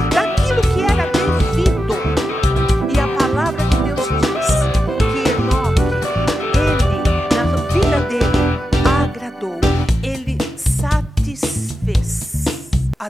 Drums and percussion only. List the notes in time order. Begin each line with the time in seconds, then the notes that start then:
0.11 snare, clap, closed hi-hat, high conga
0.37 kick, closed hi-hat, low conga
0.63 kick, closed hi-hat
0.89 kick, closed hi-hat
1.14 snare, clap, closed hi-hat, high conga
1.40 kick, open hi-hat, high conga
1.53 closed hi-hat
1.66 kick, closed hi-hat, muted conga
1.92 closed hi-hat, muted conga
2.17 snare, clap, closed hi-hat, high conga
2.43 kick, closed hi-hat
2.56 closed hi-hat, low conga
2.69 kick, closed hi-hat, muted conga
2.94 kick, closed hi-hat
3.20 snare, clap, closed hi-hat, high conga
3.46 closed hi-hat, high conga
3.59 closed hi-hat
3.72 kick, closed hi-hat, muted conga
3.97 closed hi-hat, muted conga
4.23 snare, clap, closed hi-hat, high conga
4.49 kick, closed hi-hat, low conga
4.74 kick, closed hi-hat, muted conga
5.00 kick, closed hi-hat
5.25 snare, clap, closed hi-hat, high conga
5.51 kick, closed hi-hat, high conga
5.64 closed hi-hat
5.77 kick, closed hi-hat, muted conga
6.02 closed hi-hat, muted conga
6.28 snare, clap, closed hi-hat, high conga
6.54 kick, closed hi-hat
6.67 closed hi-hat, low conga
6.79 kick, closed hi-hat
7.05 kick, closed hi-hat
7.31 snare, clap, closed hi-hat, high conga
7.57 closed hi-hat, high conga
7.70 closed hi-hat
7.83 kick, snare, crash
8.21 kick, snare
8.34 kick, snare
8.73 kick, snare
8.86 kick, snare
9.63 kick, snare, crash
9.89 kick, closed hi-hat, muted conga
10.14 closed hi-hat, muted conga
10.40 snare, closed hi-hat, high conga
10.66 kick, closed hi-hat
10.79 closed hi-hat, low conga
10.91 kick, closed hi-hat, muted conga
11.17 kick, closed hi-hat
11.43 snare, closed hi-hat, high conga
11.69 closed hi-hat, high conga
11.95 kick, closed hi-hat, muted conga
12.21 closed hi-hat, muted conga
12.46 snare, closed hi-hat, high conga
12.73 kick, closed hi-hat, low conga